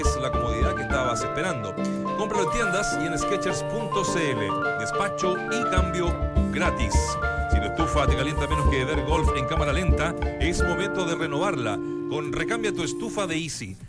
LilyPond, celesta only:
\new Staff \with { instrumentName = "Celesta" } { \time 2/4 \key d \minor \tempo 4 = 104 d'''8 d'''8 d'''16 g'''16 f'''16 e'''16~ | e'''4. c'''8 | bes''16 d'''16 f'''4 d'''8~ | d'''8. c'''4 d'''16 |
f'''8 d'''8 d'''16 g'''16 f'''16 e'''16~ | e'''4. c'''8 | bes''16 d'''16 f'''4 d'''8~ | d'''8. c'''4 bes''16 |
d'''4. r8 | f'''2~ | f'''2 | }